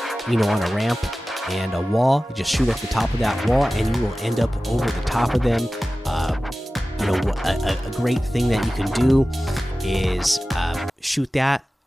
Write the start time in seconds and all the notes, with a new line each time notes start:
Already playing: A#1 C#4 A#4 C5 F5, riser
0.10 closed hi-hat, shaker
0.19 kick, snare, closed hi-hat, shaker
0.33 A#1
0.43 snare, open hi-hat, shaker
0.57 C#2, closed hi-hat, shaker
0.62 closed hi-hat
0.66 C#5, kick, snare, closed hi-hat, shaker
0.80 snare
0.90 snare, open hi-hat, shaker
1.04 snare, closed hi-hat, shaker
1.13 kick, snare, closed hi-hat, shaker
1.27 A#1, snare
1.36 snare, open hi-hat, shaker
1.50 snare, closed hi-hat, shaker
2.30 high tom
2.44 mid tom
2.54 F1 D#4 G#4 C5 F5, kick, closed hi-hat, crash, downlifter, shaker
2.77 open hi-hat, shaker
2.91 closed hi-hat, shaker
3.01 F1, kick, clap, closed hi-hat, shaker
3.24 F2, open hi-hat, shaker
3.38 closed hi-hat, shaker
3.47 F#1, kick, closed hi-hat, shaker
3.62 clap
3.71 F1, open hi-hat, shaker
3.85 closed hi-hat, shaker
3.94 kick, clap, closed hi-hat, shaker
4.18 open hi-hat, shaker
4.32 closed hi-hat, shaker
4.37 closed hi-hat
4.41 G#1 D#5, kick, closed hi-hat, shaker
4.65 open hi-hat, shaker
4.79 F1, closed hi-hat, shaker
4.88 kick, clap, closed hi-hat, shaker
5.12 open hi-hat, shaker
5.25 F1, closed hi-hat, shaker
5.35 kick, closed hi-hat, shaker
5.49 F2
5.58 open hi-hat, shaker
5.72 clap, closed hi-hat, shaker
5.82 kick, clap, closed hi-hat, shaker
6.05 F1, open hi-hat, shaker
6.19 closed hi-hat, shaker
6.24 closed hi-hat
6.29 D#1 F#4 A#4 F5, kick, closed hi-hat, shaker
6.52 open hi-hat, shaker
6.66 closed hi-hat, shaker
6.76 D#1, kick, clap, closed hi-hat, shaker
6.99 D#2, open hi-hat, shaker
7.13 closed hi-hat, shaker
7.22 F1, kick, closed hi-hat, shaker
7.37 clap
7.46 D#1, open hi-hat, shaker
7.60 closed hi-hat, shaker
7.69 kick, clap, closed hi-hat, shaker
7.93 open hi-hat, shaker
8.07 closed hi-hat, shaker
8.11 closed hi-hat
8.16 F#1 G#4, kick, shaker
8.40 open hi-hat, shaker
8.54 D#1, closed hi-hat, shaker
8.63 kick, clap, closed hi-hat, shaker
8.87 open hi-hat, shaker
9.01 D#2, closed hi-hat, shaker
9.10 kick, closed hi-hat, shaker
9.33 open hi-hat, shaker
9.47 F#1, clap, closed hi-hat, shaker
9.57 kick, clap, closed hi-hat, shaker
9.71 D#1
9.80 open hi-hat, shaker
9.94 D#1, closed hi-hat, shaker
9.99 closed hi-hat
10.04 F1 D#4 C5, kick, closed hi-hat, shaker
10.27 open hi-hat, shaker
10.41 closed hi-hat, shaker
10.51 F1, kick, clap, closed hi-hat, shaker
10.74 F2, open hi-hat, shaker